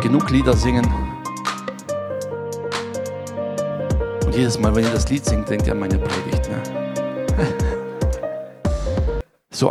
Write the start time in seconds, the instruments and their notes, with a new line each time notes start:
Already playing: string section C3 G3 D#4
0.00 808-style bass G3, grand piano D6
0.20 grand piano D6, closed hi-hat
0.26 808-style bass C2
0.40 grand piano C6
0.52 808-style bass C2, kick, closed hi-hat
0.62 grand piano A#5
0.73 808-style bass C3
0.83 808-style bass C2, kick, cross-stick, closed hi-hat
0.95 grand piano A#5
1.25 grand piano C6, closed hi-hat
1.37 closed hi-hat
1.47 grand piano D#6, clap, closed hi-hat
1.58 closed hi-hat
1.68 cross-stick
1.79 closed hi-hat
1.89 string section G2 D3 A#3, grand piano D5, closed hi-hat
2.10 grand piano C5
2.22 closed hi-hat
2.31 grand piano A#4
2.53 closed hi-hat
2.64 grand piano A#4
2.73 clap
2.94 grand piano C5, closed hi-hat
3.06 closed hi-hat
3.27 closed hi-hat
3.37 grand piano D5
3.58 grand piano D5, closed hi-hat
3.80 grand piano C5
3.90 kick, closed hi-hat
4.00 grand piano A#4
4.21 kick, closed hi-hat
4.33 grand piano A#4
4.63 grand piano C5, kick, closed hi-hat
4.75 closed hi-hat
4.85 grand piano D5, clap, closed hi-hat
4.96 kick, closed hi-hat
5.17 closed hi-hat
5.27 string section C3 G3 D#4, grand piano D5, kick, closed hi-hat
5.48 grand piano C5
5.59 kick, closed hi-hat
5.70 grand piano A#4
5.90 kick, closed hi-hat
6.02 grand piano A#4
6.11 clap
6.32 grand piano C5, kick, closed hi-hat
6.44 closed hi-hat
6.65 closed hi-hat
6.75 grand piano D5
6.96 grand piano D5, closed hi-hat
7.16 grand piano C5
7.28 kick, closed hi-hat
7.38 grand piano A#4
7.59 kick, closed hi-hat
7.71 grand piano A#4
8.01 grand piano C5, kick, closed hi-hat
8.13 closed hi-hat
8.23 grand piano D#5
8.65 808-style bass G1, grand piano D5, kick, crash, downlifter
8.86 808-style bass G2, grand piano C5
8.97 808-style bass G1, kick
9.07 grand piano A#4